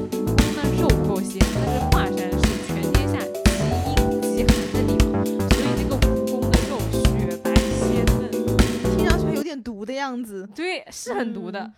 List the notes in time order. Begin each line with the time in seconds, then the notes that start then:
0.12 G3 B3 C4 F#4 A4, closed hi-hat
0.19 D#4
0.27 A1, closed hi-hat
0.38 kick, snare
0.53 closed hi-hat
0.63 B1 G3 B3 D#4 F#4 A4, closed hi-hat
0.78 G3 B3 D#4 F#4 A4, closed hi-hat
0.89 D#2, kick, closed hi-hat
1.04 closed hi-hat
1.16 closed hi-hat
1.30 closed hi-hat
1.41 D#4 B4, kick, snare
1.55 B1 G4 D#5
1.67 D2 A4 F#5, open hi-hat
1.80 D#2 B4 G5, closed hi-hat
1.92 E2 G3 D4 E4 F#4 B4, kick, closed hi-hat
2.06 closed hi-hat
2.17 closed hi-hat
2.32 D2, closed hi-hat
2.44 kick, snare
2.69 E2, closed hi-hat
2.83 G3 D4 E4 F#4 B4, closed hi-hat
2.94 G2, kick, closed hi-hat
3.09 closed hi-hat
3.20 F#4 D5, closed hi-hat
3.35 G4 E5, closed hi-hat
3.46 F#4 D5, kick, snare
3.60 D2 G4 E5
3.71 F1 A4 F#5, open hi-hat
3.85 F#1 B4 G5, closed hi-hat
3.96 G1 A3 D4 E4 G4 B4, kick, closed hi-hat
4.11 closed hi-hat
4.22 A3 D4 E4 G4 B4, closed hi-hat
4.37 E1, closed hi-hat
4.49 kick, snare
4.74 G1 A3 D4 E4 G4 A4, closed hi-hat
4.88 A3 D4 E4 G4 B4, closed hi-hat
5.00 kick, closed hi-hat
5.14 G2
5.26 closed hi-hat
5.39 G2, closed hi-hat
5.50 A3 D4 E4 G4 B4, kick, snare
5.65 B2
5.77 B1, closed hi-hat
5.91 G#1, closed hi-hat
6.02 A1 A3 C4 E4 G4 C5, kick, closed hi-hat
6.16 closed hi-hat
6.27 closed hi-hat
6.42 G1, closed hi-hat
6.54 kick, snare
6.79 A1, closed hi-hat
6.93 A3 C4 E4 G4 C5, closed hi-hat
7.05 C2, kick, closed hi-hat
7.19 closed hi-hat
7.31 closed hi-hat
7.45 A3 C4 E4 G4 C5, closed hi-hat
7.56 kick, snare
7.71 G1
7.81 B1 A3 D#4 F#4 G4 B4, open hi-hat
7.96 A#1, closed hi-hat
8.07 B1, kick, closed hi-hat
8.33 A3 D#4 F#4 G4 B4, closed hi-hat
8.47 A1, closed hi-hat
8.59 kick, snare
8.73 closed hi-hat
8.84 B1 A3 D#4 F#4 G4 B4, closed hi-hat
8.98 A3 D#4 F#4 G4 A4, closed hi-hat
9.10 D#2, kick, closed hi-hat
9.36 closed hi-hat